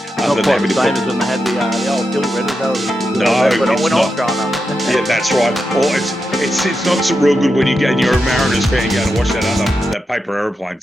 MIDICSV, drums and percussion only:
0, 0, Header, 1, 2, 480
1, 0, Start_track
1, 0, Tempo, 512821
1, 1853, Time_signature, 4, 2, 24, 8
1, 9296, End_track
2, 0, Start_track
2, 0, Title_t, "Drums"
2, 69, Note_on_c, 9, 42, 37
2, 163, Note_off_c, 9, 42, 0
2, 174, Note_on_c, 9, 46, 96
2, 268, Note_off_c, 9, 46, 0
2, 308, Note_on_c, 9, 42, 38
2, 402, Note_off_c, 9, 42, 0
2, 415, Note_on_c, 9, 42, 91
2, 417, Note_on_c, 9, 39, 117
2, 509, Note_off_c, 9, 42, 0
2, 510, Note_off_c, 9, 39, 0
2, 549, Note_on_c, 9, 42, 37
2, 642, Note_off_c, 9, 42, 0
2, 654, Note_on_c, 9, 46, 86
2, 747, Note_off_c, 9, 46, 0
2, 788, Note_on_c, 9, 42, 40
2, 882, Note_off_c, 9, 42, 0
2, 895, Note_on_c, 9, 42, 91
2, 988, Note_off_c, 9, 42, 0
2, 1028, Note_on_c, 9, 42, 37
2, 1122, Note_off_c, 9, 42, 0
2, 1134, Note_on_c, 9, 46, 101
2, 1227, Note_off_c, 9, 46, 0
2, 1267, Note_on_c, 9, 42, 39
2, 1361, Note_off_c, 9, 42, 0
2, 1373, Note_on_c, 9, 42, 88
2, 1374, Note_on_c, 9, 39, 115
2, 1467, Note_off_c, 9, 42, 0
2, 1468, Note_off_c, 9, 39, 0
2, 1506, Note_on_c, 9, 42, 40
2, 1600, Note_off_c, 9, 42, 0
2, 1611, Note_on_c, 9, 46, 87
2, 1705, Note_off_c, 9, 46, 0
2, 1851, Note_on_c, 9, 42, 88
2, 1945, Note_off_c, 9, 42, 0
2, 1987, Note_on_c, 9, 42, 39
2, 2080, Note_off_c, 9, 42, 0
2, 2093, Note_on_c, 9, 46, 105
2, 2186, Note_off_c, 9, 46, 0
2, 2226, Note_on_c, 9, 42, 38
2, 2319, Note_off_c, 9, 42, 0
2, 2330, Note_on_c, 9, 42, 91
2, 2332, Note_on_c, 9, 39, 118
2, 2424, Note_off_c, 9, 42, 0
2, 2425, Note_off_c, 9, 39, 0
2, 2467, Note_on_c, 9, 42, 37
2, 2560, Note_off_c, 9, 42, 0
2, 2572, Note_on_c, 9, 46, 94
2, 2666, Note_off_c, 9, 46, 0
2, 2707, Note_on_c, 9, 42, 38
2, 2801, Note_off_c, 9, 42, 0
2, 2813, Note_on_c, 9, 42, 89
2, 2906, Note_off_c, 9, 42, 0
2, 2947, Note_on_c, 9, 42, 36
2, 3040, Note_off_c, 9, 42, 0
2, 3052, Note_on_c, 9, 46, 107
2, 3146, Note_off_c, 9, 46, 0
2, 3184, Note_on_c, 9, 42, 39
2, 3278, Note_off_c, 9, 42, 0
2, 3291, Note_on_c, 9, 42, 92
2, 3293, Note_on_c, 9, 39, 118
2, 3385, Note_off_c, 9, 42, 0
2, 3386, Note_off_c, 9, 39, 0
2, 3425, Note_on_c, 9, 42, 39
2, 3519, Note_off_c, 9, 42, 0
2, 3531, Note_on_c, 9, 46, 97
2, 3625, Note_off_c, 9, 46, 0
2, 3770, Note_on_c, 9, 42, 89
2, 3864, Note_off_c, 9, 42, 0
2, 3905, Note_on_c, 9, 42, 38
2, 3999, Note_off_c, 9, 42, 0
2, 4009, Note_on_c, 9, 46, 104
2, 4103, Note_off_c, 9, 46, 0
2, 4144, Note_on_c, 9, 42, 37
2, 4238, Note_off_c, 9, 42, 0
2, 4249, Note_on_c, 9, 42, 88
2, 4251, Note_on_c, 9, 39, 117
2, 4343, Note_off_c, 9, 42, 0
2, 4344, Note_off_c, 9, 39, 0
2, 4384, Note_on_c, 9, 42, 36
2, 4477, Note_off_c, 9, 42, 0
2, 4489, Note_on_c, 9, 46, 95
2, 4582, Note_off_c, 9, 46, 0
2, 4625, Note_on_c, 9, 42, 39
2, 4719, Note_off_c, 9, 42, 0
2, 4731, Note_on_c, 9, 42, 90
2, 4824, Note_off_c, 9, 42, 0
2, 4865, Note_on_c, 9, 42, 38
2, 4958, Note_off_c, 9, 42, 0
2, 4971, Note_on_c, 9, 46, 112
2, 5065, Note_off_c, 9, 46, 0
2, 5106, Note_on_c, 9, 42, 37
2, 5200, Note_off_c, 9, 42, 0
2, 5212, Note_on_c, 9, 42, 86
2, 5213, Note_on_c, 9, 39, 118
2, 5306, Note_off_c, 9, 42, 0
2, 5307, Note_off_c, 9, 39, 0
2, 5345, Note_on_c, 9, 42, 39
2, 5439, Note_off_c, 9, 42, 0
2, 5453, Note_on_c, 9, 46, 98
2, 5546, Note_off_c, 9, 46, 0
2, 5692, Note_on_c, 9, 42, 88
2, 5785, Note_off_c, 9, 42, 0
2, 5824, Note_on_c, 9, 42, 37
2, 5917, Note_off_c, 9, 42, 0
2, 5930, Note_on_c, 9, 46, 107
2, 6024, Note_off_c, 9, 46, 0
2, 6172, Note_on_c, 9, 42, 89
2, 6173, Note_on_c, 9, 39, 121
2, 6265, Note_off_c, 9, 42, 0
2, 6267, Note_off_c, 9, 39, 0
2, 6305, Note_on_c, 9, 42, 37
2, 6399, Note_off_c, 9, 42, 0
2, 6409, Note_on_c, 9, 46, 96
2, 6503, Note_off_c, 9, 46, 0
2, 7133, Note_on_c, 9, 48, 62
2, 7227, Note_off_c, 9, 48, 0
2, 7268, Note_on_c, 9, 48, 65
2, 7362, Note_off_c, 9, 48, 0
2, 7507, Note_on_c, 9, 38, 85
2, 7601, Note_off_c, 9, 38, 0
2, 7614, Note_on_c, 9, 36, 120
2, 7614, Note_on_c, 9, 42, 97
2, 7614, Note_on_c, 9, 49, 102
2, 7617, Note_on_c, 9, 82, 51
2, 7621, Note_off_c, 9, 82, 0
2, 7621, Note_on_c, 9, 82, 56
2, 7707, Note_off_c, 9, 36, 0
2, 7707, Note_off_c, 9, 42, 0
2, 7707, Note_off_c, 9, 49, 0
2, 7714, Note_off_c, 9, 82, 0
2, 7746, Note_on_c, 9, 82, 41
2, 7747, Note_on_c, 9, 42, 40
2, 7754, Note_off_c, 9, 82, 0
2, 7754, Note_on_c, 9, 82, 34
2, 7841, Note_off_c, 9, 42, 0
2, 7848, Note_off_c, 9, 82, 0
2, 7852, Note_on_c, 9, 82, 87
2, 7853, Note_on_c, 9, 46, 103
2, 7946, Note_off_c, 9, 46, 0
2, 7946, Note_off_c, 9, 82, 0
2, 7982, Note_on_c, 9, 82, 41
2, 7986, Note_on_c, 9, 42, 41
2, 7993, Note_off_c, 9, 82, 0
2, 7993, Note_on_c, 9, 82, 67
2, 8080, Note_off_c, 9, 42, 0
2, 8087, Note_off_c, 9, 82, 0
2, 8093, Note_on_c, 9, 42, 99
2, 8094, Note_on_c, 9, 36, 120
2, 8094, Note_on_c, 9, 39, 124
2, 8100, Note_on_c, 9, 82, 50
2, 8186, Note_off_c, 9, 42, 0
2, 8188, Note_off_c, 9, 36, 0
2, 8188, Note_off_c, 9, 39, 0
2, 8193, Note_off_c, 9, 82, 0
2, 8228, Note_on_c, 9, 42, 41
2, 8228, Note_on_c, 9, 82, 39
2, 8235, Note_off_c, 9, 82, 0
2, 8235, Note_on_c, 9, 82, 33
2, 8322, Note_off_c, 9, 42, 0
2, 8329, Note_off_c, 9, 82, 0
2, 8332, Note_on_c, 9, 46, 93
2, 8333, Note_on_c, 9, 82, 88
2, 8425, Note_off_c, 9, 46, 0
2, 8427, Note_off_c, 9, 82, 0
2, 8466, Note_on_c, 9, 42, 42
2, 8469, Note_on_c, 9, 64, 82
2, 8471, Note_on_c, 9, 82, 38
2, 8473, Note_off_c, 9, 82, 0
2, 8473, Note_on_c, 9, 82, 71
2, 8560, Note_off_c, 9, 42, 0
2, 8563, Note_off_c, 9, 64, 0
2, 8566, Note_off_c, 9, 82, 0
2, 8571, Note_on_c, 9, 82, 50
2, 8573, Note_on_c, 9, 42, 98
2, 8574, Note_on_c, 9, 36, 122
2, 8580, Note_off_c, 9, 82, 0
2, 8580, Note_on_c, 9, 82, 55
2, 8667, Note_off_c, 9, 42, 0
2, 8668, Note_off_c, 9, 36, 0
2, 8674, Note_off_c, 9, 82, 0
2, 8707, Note_on_c, 9, 42, 40
2, 8707, Note_on_c, 9, 82, 38
2, 8714, Note_off_c, 9, 82, 0
2, 8714, Note_on_c, 9, 82, 33
2, 8801, Note_off_c, 9, 42, 0
2, 8808, Note_off_c, 9, 82, 0
2, 8813, Note_on_c, 9, 46, 109
2, 8818, Note_on_c, 9, 82, 98
2, 8906, Note_off_c, 9, 46, 0
2, 8912, Note_off_c, 9, 82, 0
2, 8943, Note_on_c, 9, 82, 42
2, 8947, Note_on_c, 9, 42, 42
2, 8949, Note_on_c, 9, 64, 76
2, 8954, Note_off_c, 9, 82, 0
2, 8954, Note_on_c, 9, 82, 67
2, 9041, Note_off_c, 9, 42, 0
2, 9043, Note_off_c, 9, 64, 0
2, 9048, Note_off_c, 9, 82, 0
2, 9051, Note_on_c, 9, 42, 97
2, 9053, Note_on_c, 9, 39, 125
2, 9054, Note_on_c, 9, 36, 122
2, 9057, Note_on_c, 9, 82, 58
2, 9058, Note_off_c, 9, 82, 0
2, 9058, Note_on_c, 9, 82, 56
2, 9145, Note_off_c, 9, 42, 0
2, 9146, Note_off_c, 9, 39, 0
2, 9148, Note_off_c, 9, 36, 0
2, 9152, Note_off_c, 9, 82, 0
2, 9186, Note_on_c, 9, 42, 43
2, 9193, Note_on_c, 9, 82, 34
2, 9280, Note_off_c, 9, 42, 0
2, 9287, Note_off_c, 9, 82, 0
2, 9296, End_track
0, 0, End_of_file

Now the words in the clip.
Not quite the same as when they had the uh, the old Hill Redders. They were the good no, old when, when not. I was growing up. yeah, that's right. Or it's it's it's not so real good when you get and you're a Mariners fan going to watch that other that paper aeroplanes.